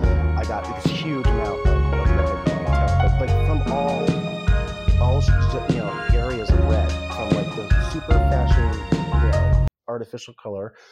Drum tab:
HH |x-xxx-xxx-xxxxxx|x-xxx-xxx-xxx-xx|xxxxxxxxxxxxx-xx|
SD |----o-------o---|----o-------o---|-o--o-------o---|
BD |o-----o-o-o----o|------o-o-o---o-|o-----o-o-o----o|